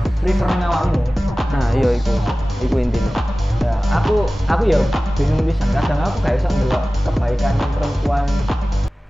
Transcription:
<<
  \new Staff \with { instrumentName = "Acid bass" } { \clef bass \time 4/4 \key g \minor \tempo 4 = 135 g,16 g,16 g16 g,16 g16 fis,16 g,16 fis,16 g,16 g,16 g16 g,16 a,16 g16 g,16 bes,16 | r16 g,16 g16 g,16 g16 fis,16 g,16 fis,16 g,16 g,16 g16 g,16 a,16 g16 g,16 bes,16 | g,16 g,16 g16 g,16 g16 fis,16 g,16 fis,16 g,16 g,16 g16 g,16 a,16 g16 g,16 bes,16 | g,16 g,16 g16 g,16 g16 fis,16 g,16 fis,16 g,16 g,16 g16 g,16 a,16 g16 g,16 bes,16 |
g,16 g,16 g16 g,16 g16 fis,16 g,16 fis,16 g,16 g,16 g16 g,16 a,16 g16 g,16 bes,16 | }
  \new Staff \with { instrumentName = "Sub bass" } { \clef bass \time 4/4 \key g \minor r16 g,,16 g,,16 g,,16 r16 g,,16 r16 g,,16 r16 g,,16 g,,16 g,,16 r16 g,,16 g,,16 g,,16 | r16 g,,16 g,,16 g,,16 r16 g,,16 r16 g,,16 r16 g,,16 g,,16 g,,16 r16 g,,16 g,,16 g,,16 | r16 g,,16 g,,16 g,,16 r16 g,,16 r16 g,,16 r16 g,,16 g,,16 g,,16 r16 g,,16 g,,16 g,,16 | r16 g,,16 g,,16 g,,16 r16 g,,16 r16 g,,16 r16 g,,16 g,,16 g,,16 r16 g,,16 g,,16 g,,16 |
r16 g,,16 g,,16 g,,16 r16 g,,16 r16 g,,16 r16 g,,16 g,,16 g,,16 r16 g,,16 g,,16 g,,16 | }
  \new DrumStaff \with { instrumentName = "Drums" } \drummode { \time 4/4 <hh bd>16 hh16 hho16 <hh toml>16 <hc hh bd>16 hh16 <hc hho>16 <hh toml>16 <hh bd>16 hh16 <hho bd>16 hh16 <hc hh bd>16 hh16 hho16 <hh toml>16 | <cymc hh bd>16 hh16 <hho cymr>16 <hh toml>16 <hc hh bd>16 hh16 <hho cymr>16 hh16 <hh bd>16 hh16 <hho bd cymr>16 hh16 <hc hh bd>16 hh16 <hho cymr>16 <hh toml>16 | <hh bd>16 hh16 <hho cymr>16 <hh toml>16 <hc hh bd>16 hh16 <hho cymr>16 hh16 <hh bd>16 hh16 <hho cymr>16 hh16 <hc hh bd>16 hh16 <hho cymr>16 <hh toml>16 | <hh bd>16 hh16 <hho cymr>16 <hh toml>16 <hc hh bd>16 hh16 <hho cymr>16 hh16 <hh bd>16 hh16 <hho bd cymr>16 hh16 <hc hh bd>16 hh16 <hho cymr>16 <hh toml>16 |
<hh bd>16 hh16 <hho cymr>16 <hh toml>16 <hc hh bd>16 hh16 <hc hho cymr>16 hh16 <hh bd>16 hh16 <hho cymr>16 hh16 <hc hh bd>16 hh16 <hho cymr>16 <hh toml>16 | }
>>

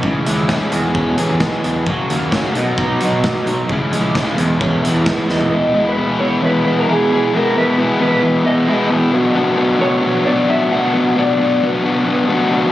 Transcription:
<<
  \new Staff \with { instrumentName = "Clean electric guitar" } { \time 4/4 \key e \lydian \tempo 4 = 132 r1 | r1 | r2. r8 dis''8~ | dis''8. b'8. cis''8 b'8. ais'16 gis'8 gis'8 |
ais'8 b'4 b'4 dis''4 r8 | r4. cis''4 d''8 e''8 fis''8~ | fis''8 d''4 b'4 r4. | }
  \new Staff \with { instrumentName = "Overdriven electric guitar" } { \clef bass \time 4/4 \key e \lydian <cis e gis cis' e'>8 <gis cis' e'>8 <cis e gis cis' e'>8 <e, b, e gis b gis'>4 <e gis b gis'>8 <e gis b gis'>4 | <fis, cis fis ais cis' fis'>8 <fis ais cis' fis'>8 <fis, cis fis ais cis' fis'>8 <b, fis b dis' fis'>4 <b dis' fis'>8 <fis b dis' fis'>4 | <cis e gis cis' e'>8 <gis cis' e'>8 <cis e gis cis' e'>8 <e, b, e gis b e'>4 <e gis b e'>8 <e gis b e'>4 | <e, b, e gis b e'>8 <e, b, e gis b e'>8 <e, b, e gis b e'>8 <e, b, e gis b e'>8 <e, b, e gis b e'>8 <e, b, e gis b e'>8 <e, b, e gis b e'>8 <e, b, e gis b e'>8 |
<e, b, e gis b e'>8 <e, b, e gis b e'>8 <e, b, e gis b e'>8 <e, b, e gis b e'>8 <e, b, e gis b e'>8 <e, b, e gis b e'>8 <e, b, e gis b e'>8 <e, b, e gis b e'>8 | <b, fis b d' fis'>8 <b, fis b d' fis'>8 <b, fis b d' fis'>8 <b, fis b d' fis'>8 <b, fis b d' fis'>8 <b, fis b d' fis'>8 <b, fis b d' fis'>8 <b, fis b d' fis'>8 | <b, fis b d' fis'>8 <b, fis b d' fis'>8 <b, fis b d' fis'>8 <b, fis b d' fis'>8 <b, fis b d' fis'>8 <b, fis b d' fis'>8 <b, fis b d' fis'>8 <b, fis b d' fis'>8 | }
  \new Staff \with { instrumentName = "Overdriven electric guitar" } { \clef bass \time 4/4 \key e \lydian cis8 gis8 cis'8 e,8 cis'8 e8 gis8 e8 | fis8 ais8 cis'8 b,8 dis'8 fis4 fis8 | cis8 gis8 cis'8 e,8 cis'8 e8 gis8 e8 | r1 |
r1 | r1 | r1 | }
  \new Staff \with { instrumentName = "Picked electric bass" } { \clef bass \time 4/4 \key e \lydian cis,16 r16 dis,8 r8 e,4~ e,16 e,8 r16 e,8 | fis,16 r16 dis,8 r8 b,,4~ b,,16 b,,8 r16 b,,8 | cis,16 r16 ais,,8 r8 e,4~ e,16 e,8 r16 e,8 | r1 |
r1 | r1 | r1 | }
  \new DrumStaff \with { instrumentName = "Drums" } \drummode { \time 4/4 bd8 hh8 <bd sn>8 hh8 bd8 hh8 <bd sn>8 hh8 | bd8 hh8 <bd sn>8 hh8 bd8 hh8 <bd sn>8 hh8 | bd8 hh8 <bd sn>8 hh8 bd8 hh8 <bd sn>8 sn16 tomfh16 | r4 r4 r4 r4 |
r4 r4 r4 r4 | r4 r4 r4 r4 | r4 r4 r4 r4 | }
>>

